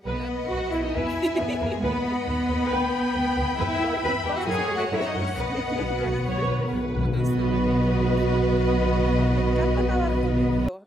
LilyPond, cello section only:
\new Staff \with { instrumentName = "Cello section" } { \time 4/4 \key b \major \tempo 4 = 135 b4 fis'8 e'16 dis'16 e'4 b8 ais16 gis16 | b4 b2. | e'4 b'8 g'16 fis'16 \tuplet 3/2 { gis'4 fis'8 e'8 dis'8 cis'8 } | b2. r4 |
b1~ | b1 | }